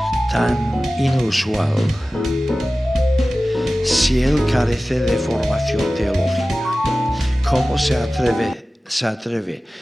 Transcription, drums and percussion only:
0.13 hi-hat pedal, ride
0.36 ride
0.48 ride
0.84 hi-hat pedal, ride
1.07 snare
1.19 ride
1.42 ride
1.54 hi-hat pedal, ride
1.77 snare, ride
1.89 ride
2.24 hi-hat pedal, ride
2.48 ride
2.60 ride
2.96 hi-hat pedal, ride
3.18 snare, ride
3.31 ride
3.67 hi-hat pedal, ride
3.89 ride
4.02 ride
4.25 snare
4.37 hi-hat pedal, ride
4.60 ride
4.72 ride
5.08 hi-hat pedal, ride
5.31 ride
5.43 ride
5.79 snare, hi-hat pedal, ride
6.02 kick
6.14 ride
6.26 snare
6.38 snare
6.50 hi-hat pedal, ride
6.73 ride
6.85 snare, ride
7.09 kick
7.21 hi-hat pedal, ride
7.44 ride
7.55 snare, ride
7.79 kick
7.91 hi-hat pedal, ride
8.26 ride

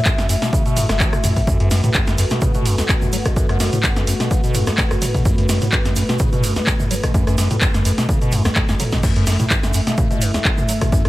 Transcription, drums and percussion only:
0.05 kick, clap, shaker
0.18 snare, closed hi-hat, shaker
0.29 open hi-hat, ride, shaker
0.42 snare, closed hi-hat, shaker
0.53 kick, shaker
0.66 closed hi-hat, shaker
0.77 mid tom, open hi-hat, ride, shaker
0.89 cross-stick, snare, closed hi-hat, shaker
1.00 kick, clap, shaker
1.13 cross-stick, closed hi-hat, shaker
1.24 mid tom, open hi-hat, ride, shaker
1.36 kick, open hi-hat, shaker
1.47 kick, shaker
1.60 closed hi-hat
1.71 snare, open hi-hat, ride, shaker
1.84 closed hi-hat, mid tom, shaker
1.94 kick, clap, shaker
2.07 snare, closed hi-hat, shaker
2.18 open hi-hat, ride, shaker
2.30 snare, closed hi-hat, shaker
2.41 kick, mid tom, shaker
2.54 closed hi-hat, mid tom, shaker
2.66 open hi-hat, ride, shaker
2.78 snare, closed hi-hat, shaker
2.89 kick, clap, shaker
3.02 mid tom, shaker
3.13 open hi-hat, ride, shaker
3.25 kick, cross-stick, closed hi-hat, shaker
3.36 kick, shaker
3.49 cross-stick, closed hi-hat
3.60 snare, open hi-hat, ride, shaker
3.73 closed hi-hat, mid tom, shaker
3.83 kick, clap, shaker
3.96 snare, closed hi-hat, shaker
4.07 open hi-hat, ride, shaker
4.20 snare, closed hi-hat, shaker
4.31 kick, shaker
4.44 closed hi-hat, shaker
4.54 mid tom, open hi-hat, ride, shaker
4.67 cross-stick, snare, closed hi-hat, shaker
4.78 kick, clap, shaker
4.91 cross-stick, closed hi-hat, shaker
5.02 mid tom, open hi-hat, ride, shaker
5.15 kick, open hi-hat, shaker
5.25 kick, shaker
5.38 closed hi-hat
5.49 snare, open hi-hat, ride, shaker
5.61 closed hi-hat, mid tom, shaker
5.72 kick, clap, shaker
5.85 snare, closed hi-hat, shaker
5.96 open hi-hat, ride, shaker
6.09 snare, closed hi-hat, shaker
6.19 kick, mid tom, shaker
6.32 closed hi-hat, mid tom, shaker
6.44 open hi-hat, ride, shaker
6.56 snare, closed hi-hat, shaker
6.67 kick, clap, shaker
6.80 mid tom, shaker
6.91 open hi-hat, ride, shaker
7.03 kick, cross-stick, closed hi-hat, shaker
7.14 kick, shaker
7.27 cross-stick, closed hi-hat, shaker
7.38 snare, open hi-hat, ride, shaker
7.51 closed hi-hat, mid tom, shaker
7.61 kick, clap, shaker
7.74 snare, closed hi-hat, shaker
7.85 open hi-hat, ride, shaker
7.98 snare, closed hi-hat, shaker
8.09 kick, shaker
8.22 closed hi-hat, shaker
8.32 mid tom, open hi-hat, ride, shaker
8.45 cross-stick, snare, closed hi-hat, shaker
8.56 kick, snare, clap, shaker
8.69 snare, closed hi-hat, shaker
8.80 mid tom, open hi-hat, ride, shaker
8.92 kick, snare, open hi-hat, shaker
9.03 kick, crash, shaker
9.16 closed hi-hat
9.27 snare, open hi-hat, ride, shaker
9.39 closed hi-hat, mid tom, shaker
9.50 kick, clap, shaker
9.63 snare, closed hi-hat, shaker
9.73 open hi-hat, ride, shaker
9.87 snare, closed hi-hat, shaker
9.98 kick, mid tom, shaker
10.11 closed hi-hat, mid tom, shaker
10.21 open hi-hat, ride, shaker
10.34 snare, closed hi-hat, shaker
10.45 kick, clap, shaker
10.58 mid tom, shaker
10.69 open hi-hat, ride, shaker
10.81 kick, cross-stick, closed hi-hat, shaker
10.92 kick, shaker
11.05 cross-stick, closed hi-hat

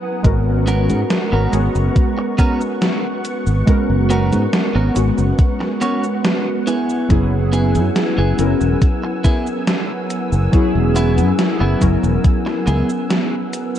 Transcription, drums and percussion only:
0.24 kick, closed hi-hat, cabasa
0.68 closed hi-hat, cabasa
0.90 closed hi-hat, cabasa
1.10 snare, closed hi-hat, cabasa
1.53 closed hi-hat, cabasa
1.75 cabasa
1.96 kick, closed hi-hat, cabasa
2.39 kick, closed hi-hat, cabasa
2.61 cabasa
2.82 snare, closed hi-hat, cabasa
3.25 closed hi-hat, cabasa
3.47 cabasa
3.67 kick, closed hi-hat, cabasa
4.10 closed hi-hat, cabasa
4.33 closed hi-hat, cabasa
4.53 snare, closed hi-hat, cabasa
4.96 closed hi-hat, cabasa
5.18 cabasa
5.39 kick, closed hi-hat, cabasa
5.61 snare
5.82 closed hi-hat, cabasa
6.04 cabasa
6.25 snare, closed hi-hat, cabasa
6.67 closed hi-hat, cabasa
6.90 cabasa
7.10 kick, closed hi-hat, cabasa
7.53 closed hi-hat, cabasa
7.75 closed hi-hat, cabasa
7.96 snare, closed hi-hat, cabasa
8.39 closed hi-hat, cabasa
8.61 cabasa
8.82 kick, closed hi-hat, cabasa
9.25 kick, closed hi-hat, cabasa
9.47 cabasa
9.67 snare, closed hi-hat, cabasa
10.10 closed hi-hat, cabasa
10.33 cabasa
10.53 kick, closed hi-hat, cabasa
10.96 closed hi-hat, cabasa
11.18 closed hi-hat, cabasa
11.39 snare, closed hi-hat, cabasa
11.82 kick, closed hi-hat, cabasa
12.04 cabasa
12.24 kick, closed hi-hat, cabasa
12.47 snare
12.67 closed hi-hat, cabasa
12.90 cabasa
13.10 snare, closed hi-hat, cabasa
13.53 closed hi-hat, cabasa

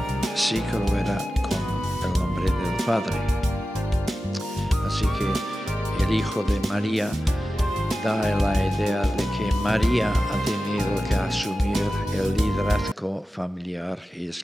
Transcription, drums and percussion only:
0.09 closed hi-hat
0.23 snare, closed hi-hat
0.40 closed hi-hat
0.56 closed hi-hat
0.73 closed hi-hat
0.87 kick, closed hi-hat
1.05 snare
1.19 closed hi-hat
1.36 kick, closed hi-hat
1.51 snare, closed hi-hat
1.68 closed hi-hat
1.83 open hi-hat
2.01 snare, closed hi-hat
2.15 kick, closed hi-hat
2.47 kick, closed hi-hat
2.65 closed hi-hat
2.79 snare, closed hi-hat
3.12 closed hi-hat
3.29 kick, closed hi-hat
3.43 kick, closed hi-hat
3.75 closed hi-hat
3.92 kick, closed hi-hat
4.08 snare, closed hi-hat
4.40 open hi-hat
4.57 snare, closed hi-hat
4.71 kick, closed hi-hat
5.03 kick, closed hi-hat
5.21 closed hi-hat
5.35 snare, closed hi-hat
5.53 closed hi-hat
5.68 closed hi-hat
5.85 closed hi-hat
5.99 kick, closed hi-hat
6.17 snare
6.32 closed hi-hat
6.48 kick, snare, closed hi-hat
6.63 snare, closed hi-hat
6.96 open hi-hat
7.13 snare, closed hi-hat
7.27 kick, closed hi-hat
7.59 kick, closed hi-hat
7.76 closed hi-hat
7.90 snare, closed hi-hat
8.08 snare, closed hi-hat
8.23 closed hi-hat
8.40 kick, closed hi-hat
8.55 kick, closed hi-hat
8.71 snare, closed hi-hat
8.86 closed hi-hat
9.04 kick, snare, closed hi-hat
9.18 snare, closed hi-hat
9.51 kick, open hi-hat
9.69 closed hi-hat
9.83 kick, closed hi-hat
10.01 closed hi-hat
10.15 kick, closed hi-hat
10.32 closed hi-hat
10.46 snare, closed hi-hat
10.65 closed hi-hat
10.80 closed hi-hat
10.97 closed hi-hat
11.11 kick, closed hi-hat
11.29 snare
11.43 closed hi-hat
11.60 kick, closed hi-hat
11.75 snare, closed hi-hat
11.93 closed hi-hat
12.07 open hi-hat
12.25 closed hi-hat
12.38 kick, closed hi-hat
12.70 kick, closed hi-hat
12.87 closed hi-hat

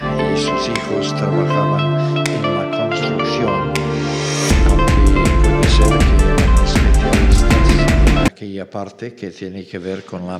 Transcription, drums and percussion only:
0.76 finger snap
2.26 finger snap
3.75 finger snap
4.50 kick, snare, closed hi-hat
4.69 closed hi-hat
4.88 kick, snare, closed hi-hat
5.07 closed hi-hat
5.25 kick, snare, closed hi-hat
5.44 closed hi-hat
5.63 kick, snare, closed hi-hat
5.82 closed hi-hat
5.85 closed hi-hat
5.88 closed hi-hat
6.00 kick, snare, closed hi-hat
6.19 closed hi-hat
6.38 kick, snare, closed hi-hat
6.57 closed hi-hat
6.75 kick, snare, closed hi-hat
6.94 closed hi-hat
7.13 kick, snare, closed hi-hat
7.32 closed hi-hat
7.35 closed hi-hat
7.38 closed hi-hat
7.50 kick, snare, closed hi-hat
7.69 snare, closed hi-hat
7.88 kick, snare, closed hi-hat
8.07 snare, closed hi-hat

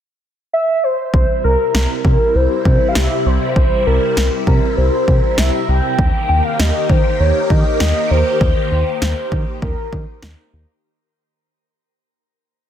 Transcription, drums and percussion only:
1.14 kick
1.75 snare
2.05 kick
2.65 kick
2.95 snare
3.56 kick
4.17 snare
4.47 kick
5.08 kick
5.38 snare
5.99 kick
6.60 snare
6.90 kick
7.50 kick
7.80 snare
8.41 kick
9.02 snare
9.32 kick
9.62 kick
9.93 kick
10.22 snare

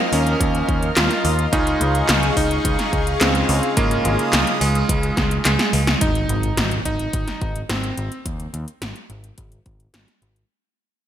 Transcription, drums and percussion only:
0.13 open hi-hat
0.27 closed hi-hat
0.40 kick, closed hi-hat
0.55 closed hi-hat
0.69 kick, closed hi-hat
0.83 closed hi-hat
0.97 snare, clap, closed hi-hat
1.11 snare, closed hi-hat
1.25 open hi-hat
1.39 closed hi-hat
1.53 kick, closed hi-hat
1.67 closed hi-hat
1.81 closed hi-hat
1.95 closed hi-hat
2.09 snare, clap, closed hi-hat
2.23 closed hi-hat
2.37 kick, open hi-hat
2.51 closed hi-hat
2.65 kick, closed hi-hat
2.79 snare, closed hi-hat
2.93 kick, closed hi-hat
3.07 closed hi-hat
3.21 snare, clap, closed hi-hat
3.35 closed hi-hat
3.49 open hi-hat
3.63 closed hi-hat
3.77 kick, closed hi-hat
3.91 closed hi-hat
4.05 closed hi-hat
4.19 closed hi-hat
4.33 snare, clap, closed hi-hat
4.47 closed hi-hat
4.61 open hi-hat
4.75 closed hi-hat
4.89 kick, closed hi-hat
5.03 closed hi-hat
5.17 kick, snare, closed hi-hat
5.31 closed hi-hat
5.45 snare, clap, closed hi-hat
5.59 snare, closed hi-hat
5.73 open hi-hat
5.87 snare, closed hi-hat
6.01 kick, closed hi-hat
6.15 closed hi-hat
6.29 closed hi-hat
6.43 closed hi-hat
6.57 snare, closed hi-hat
6.71 closed hi-hat
6.85 kick, closed hi-hat
6.99 closed hi-hat
7.13 kick, closed hi-hat
7.28 snare, closed hi-hat
7.41 kick, closed hi-hat
7.56 closed hi-hat
7.69 snare, closed hi-hat
7.84 closed hi-hat
7.98 closed hi-hat
8.12 closed hi-hat
8.26 kick, closed hi-hat
8.40 closed hi-hat
8.54 closed hi-hat
8.68 closed hi-hat
8.82 snare, closed hi-hat
8.96 closed hi-hat
9.10 closed hi-hat
9.24 closed hi-hat
9.38 kick, closed hi-hat
9.52 closed hi-hat
9.66 kick, closed hi-hat
9.80 closed hi-hat
9.94 snare, closed hi-hat
10.08 snare, closed hi-hat
10.22 closed hi-hat
10.36 closed hi-hat

